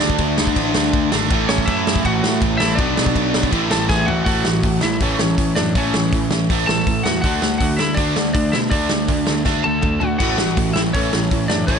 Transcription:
Already playing: distorted electric guitar D3 A3 D4, lead electric guitar D4 D5
0.03 picked electric bass D2
0.10 kick
0.18 picked electric bass D2, kick, crash
0.38 picked electric bass D2, snare
0.47 kick
0.56 picked electric bass A1, kick, crash
0.75 picked electric bass D2, snare
0.93 picked electric bass D2, kick, crash
1.12 picked electric bass G#1, distorted electric guitar D3 A3 D4, snare
1.30 picked electric bass A1, distorted electric guitar A2 E3 A3, kick, crash
1.49 picked electric bass A1, lead electric guitar C#4 C#5, snare
1.58 kick
1.66 picked electric bass F#2, lead electric guitar E4 E5, kick, crash
1.87 snare
1.96 kick
2.05 picked electric bass A1, lead electric guitar F#4 F#5, kick, crash
2.23 picked electric bass A2, snare
2.42 picked electric bass A1, kick, crash
2.58 picked electric bass A1, distorted electric guitar E3 A3, lead electric guitar E4 E5, snare
2.63 distorted electric guitar A2
2.75 picked electric bass B1, distorted electric guitar B2, lead electric guitar D4 D5, kick, crash
2.80 distorted electric guitar F#3 B3
2.97 picked electric bass B1, snare
3.06 kick
3.16 picked electric bass B1, kick, crash
3.34 picked electric bass B1, snare
3.43 kick
3.52 picked electric bass A1, distorted electric guitar A2 E3 A3, kick, crash
3.71 picked electric bass A1, lead electric guitar A4 A5, snare
3.89 picked electric bass A1, lead electric guitar G#4 G#5, kick, snare
4.06 lead electric guitar F#4 F#5, floor tom
4.10 picked electric bass A1
4.24 picked electric bass A1, distorted electric guitar A2 E3 A3, lead electric guitar F#4 F#5, kick, open hi-hat
4.45 picked electric bass A1, distorted electric guitar A2 E3, snare
4.63 picked electric bass A1, distorted electric guitar A2 E3, kick, open hi-hat
4.81 picked electric bass A1, distorted electric guitar A2 E3, lead electric guitar E4 E5, snare
5.00 picked electric bass A1, distorted electric guitar A2 E3 A3, lead electric guitar C#4 C#5, kick, open hi-hat
5.19 picked electric bass A1, distorted electric guitar A2 E3, snare
5.38 picked electric bass A1, distorted electric guitar A2 E3, kick, open hi-hat
5.55 picked electric bass F#2, distorted electric guitar A2 E3, lead electric guitar D4 D5, snare
5.75 picked electric bass A1, distorted electric guitar A2 E3 A3, lead electric guitar C#4 C#5, kick, open hi-hat
5.94 picked electric bass A1, distorted electric guitar A2 E3, snare
6.13 picked electric bass A1, distorted electric guitar A2 E3, kick, open hi-hat
6.31 picked electric bass A1, distorted electric guitar A2 E3, snare
6.50 picked electric bass A1, distorted electric guitar A2 E3 A3, kick, open hi-hat
6.67 picked electric bass A1, distorted electric guitar A2 E3, lead electric guitar A4 A5, snare
6.87 picked electric bass A1, distorted electric guitar A2 E3, kick, open hi-hat
7.03 picked electric bass E2, distorted electric guitar A2 E3, lead electric guitar F#4 F#5, snare
7.22 picked electric bass D2, distorted electric guitar D3, lead electric guitar F#4 F#5, kick, open hi-hat
7.26 distorted electric guitar A3 D4
7.42 picked electric bass D2, distorted electric guitar D3 A3, snare
7.58 picked electric bass D2, distorted electric guitar D3 A3, lead electric guitar F#4 F#5, kick, open hi-hat
7.77 picked electric bass D2, distorted electric guitar D3 A3, lead electric guitar E4 E5, snare
7.95 picked electric bass D2, distorted electric guitar D3, lead electric guitar D4 D5, kick, open hi-hat
7.99 distorted electric guitar A3 D4
8.16 picked electric bass D2, distorted electric guitar D3 A3, snare
8.33 picked electric bass D2, distorted electric guitar D3 A3, lead electric guitar D4 D5, kick, open hi-hat
8.52 picked electric bass B2, distorted electric guitar D3 A3, lead electric guitar E4 E5, snare
8.70 picked electric bass D2, distorted electric guitar D3 A3 D4, lead electric guitar D4 D5, kick, open hi-hat
8.89 picked electric bass D2, distorted electric guitar D3 A3, snare
9.08 picked electric bass D2, distorted electric guitar D3 A3, kick, open hi-hat
9.26 picked electric bass D2, distorted electric guitar D3 A3, snare
9.45 picked electric bass D2, distorted electric guitar D3 A3 D4, kick, snare
9.63 picked electric bass D2, distorted electric guitar D3 A3, lead electric guitar A4 A5, high tom
9.82 picked electric bass D2, distorted electric guitar D3 A3, kick, mid tom
10.00 picked electric bass D2, distorted electric guitar D3 A3, lead electric guitar F#4 F#5, floor tom
10.19 picked electric bass A1, distorted electric guitar A2 E3 A3, lead electric guitar F#4 F#5, kick, crash
10.38 picked electric bass A1, distorted electric guitar A2 E3, snare
10.57 picked electric bass A1, distorted electric guitar A2 E3, kick, open hi-hat
10.73 picked electric bass A1, distorted electric guitar A2 E3, lead electric guitar E4 E5, snare
10.93 picked electric bass A1, distorted electric guitar A2 E3 A3, lead electric guitar C#4 C#5, kick, open hi-hat
11.13 picked electric bass A1, distorted electric guitar A2 E3, snare
11.31 picked electric bass A1, distorted electric guitar A2 E3, kick, open hi-hat
11.48 picked electric bass F#2, distorted electric guitar A2 E3, lead electric guitar D4 D5, snare
11.67 picked electric bass A1, distorted electric guitar A2 E3 A3, lead electric guitar C#4 C#5, kick, open hi-hat

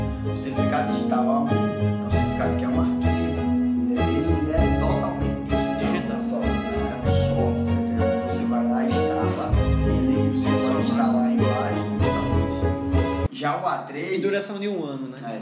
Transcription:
Already playing: french horn section C4
0.24 cello section G#2, viola section G#4, violin section C5 D#5
0.55 cello section G#2, viola section G#4, violin section D#5 G#5
0.87 cello section G#2, french horn section A#3, viola section G#4, violin section G#4 C5
1.48 cello section G#2, french horn section G#3, viola section G#4, violin section D#5 G#5
1.80 cello section G#2, viola section G#4, violin section G#4 C5
2.11 double bass section E1, cello section E2, french horn section B3, viola section G#4, violin section E5 G#5
2.41 cello section E2, viola section G#4, violin section G#4 B4
2.72 cello section E2, viola section G#4, violin section B4 E5
3.03 cello section E2, viola section G#4, violin section E5 G#5
3.34 cello section E2, french horn section B3, viola section G#4, violin section G#4 B4
3.96 cello section E2, french horn section E4, viola section G#4, violin section E5 G#5
4.27 cello section E2, french horn section D#4, violin section G#4 B4, viola section G#4
4.57 double bass section C#2, cello section C#2, french horn section C#4, viola section G#4, violin section E5 G#5, taiko
4.88 cello section C#2, violin section G#4 C#5, viola section G#4
5.20 cello section C#2, viola section G#4, violin section C#5 E5
5.50 cello section C#2, viola section G#4, violin section E5 G#5
5.81 cello section C#2, french horn section A#3, viola section G#4, violin section G#4 C#5
6.41 cello section C#2, french horn section G#3, viola section G#4, violin section E5 G#5
6.73 cello section C#2, viola section G#4, violin section G#4 C#5
7.04 double bass section F#1, cello section F#2, french horn section A#3, viola section A#4, violin section C#5 F#5
7.37 cello section F#2, violin section F#4 A#4, viola section A#4
7.67 cello section F#2, violin section A#4 C#5, viola section A#4
7.98 cello section F#2, viola section A#4, violin section C#5 F#5
8.28 cello section F#2, french horn section A#3, violin section F#4 A#4, viola section A#4
8.90 cello section F#2, french horn section D#4, viola section A#4, violin section C#5 F#5
9.22 cello section F#2, violin section F#4 A#4, viola section A#4
9.52 double bass section G#1, cello section G#2, french horn section C4, viola section G#4, violin section C5 D#5, taiko
9.82 cello section G#2, violin section G#4, viola section G#4
9.87 violin section D#4
10.12 cello section G#2, viola section G#4, violin section C5
10.18 violin section G#4
10.44 cello section G#2, viola section G#4, violin section C5 D#5
10.75 cello section G#2, french horn section A#3, violin section D#4 G#4, viola section G#4
11.38 cello section G#2, french horn section G#3, viola section G#4, violin section C5 D#5
11.69 cello section G#2, violin section D#4 G#4, viola section G#4
11.99 double bass section E1, cello section E2, french horn section C#4, viola section G#4, violin section B4 E5
12.30 cello section E2, violin section G#4, viola section G#4
12.34 violin section E4
12.61 cello section E2, viola section G#4, violin section G#4 B4
12.92 cello section E2, viola section G#4, violin section B4 E5
13.23 violin section E4 G#4

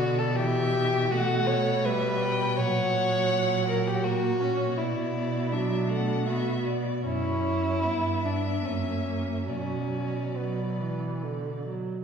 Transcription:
Already playing: cello B2, viola D3, violin F#4 D5
0.19 violin A4
0.35 viola E3, violin G4 E5
1.11 viola A3, violin F#4 F#5
1.47 violin C#5
1.84 viola G3, violin B4 E5
2.21 violin G5
2.57 cello A#2, viola F#3, violin C#5 F#5
3.68 violin A#4
3.87 violin G4
4.04 viola A#3, violin F#4 A#4
4.40 viola C#4, violin C#5
4.77 cello B2, viola B3, violin E4 D5
5.52 viola F#3, violin D4 E5
5.89 viola A3, violin F#5
6.26 viola B3, violin F#4 E5
6.65 violin D5
7.05 cello F#2, viola C#4, violin E4 C#5
7.82 cello G2, viola B3, violin E5
8.25 violin D4
8.64 cello F#2, viola A#3, violin C#4
9.48 cello B2, viola F#3, violin C#4 D5
10.37 viola F#3, violin B3
10.80 viola E3
11.23 viola D3
11.67 viola F#3

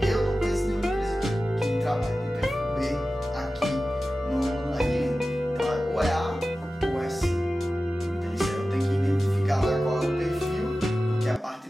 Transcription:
0.01 upright bass G1, upright piano F4 A4 B4, electric slide guitar G4, kick, closed hi-hat
0.06 tonewheel organ A3 B3 F4
0.41 electric slide guitar F4, closed hi-hat
0.83 electric slide guitar G4, closed hi-hat
1.22 upright bass A1, snare, closed hi-hat
1.62 electric slide guitar B4, closed hi-hat
2.02 kick, closed hi-hat
2.42 upright bass B1, electric slide guitar D5, kick, closed hi-hat
2.83 closed hi-hat
3.22 closed hi-hat
3.62 upright bass C2, electric slide guitar D5, snare, closed hi-hat
4.02 closed hi-hat
4.42 snare, closed hi-hat
4.80 upright bass D2, tonewheel organ B3, upright piano B3 F4 A5, electric slide guitar B4, kick, closed hi-hat
4.85 tonewheel organ G3 F4
5.20 electric slide guitar B4, closed hi-hat
5.60 electric slide guitar A#4, snare, closed hi-hat
6.01 upright bass E2, snare, closed hi-hat
6.41 electric slide guitar B4, closed hi-hat
6.81 electric slide guitar G4, kick, closed hi-hat
7.21 upright bass F2, electric slide guitar F4, kick, closed hi-hat
7.61 closed hi-hat
8.00 closed hi-hat
8.40 upright bass G2, electric slide guitar G4, snare, closed hi-hat
8.80 closed hi-hat
9.20 closed hi-hat
9.61 upright bass D2, electric slide guitar F#4, upright piano A4 C5 E5, tonewheel organ E5, kick, closed hi-hat
9.66 tonewheel organ F#3 C4
10.01 electric slide guitar F4, closed hi-hat
10.41 electric slide guitar F#4, closed hi-hat
10.81 upright bass A2, electric slide guitar F#4, snare, closed hi-hat
11.21 closed hi-hat

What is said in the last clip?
Eu não conheço nenhuma empresa que, que trabalhe com perfil B aqui no, no RN. Então, é- ou é A ou é C. Então, isso aí eu tenho que identificar lá qual é o perfil, porque a partir